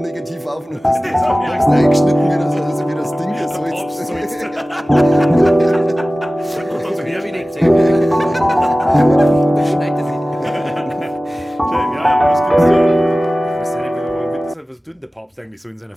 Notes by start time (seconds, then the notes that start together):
Already playing: E3 B3 F#4 G4 D5
0.85 E5 G5
1.14 F#5 A5
1.29 G5 B5
1.59 E5 G5
1.67 D3
1.71 B3 E4
1.79 F#4 D5
4.89 D3 B3 E4
4.95 F#4 D5
5.29 E3 B3
5.37 F#4 G4
5.45 D5
7.61 E3 B3
7.65 F#4 G4 D5
8.11 A5 C#6
8.40 G5 B5
8.56 F#5 A5
8.85 E5 G5
8.94 D3
8.98 B3 E4
9.06 F#4
9.10 C#5
9.16 D5
11.60 A5 C#6
11.74 B5
12.05 F#5 A5
12.20 D5 F#5
12.50 B4 D5
12.57 E3
12.62 B3 F#4
12.70 G4 D5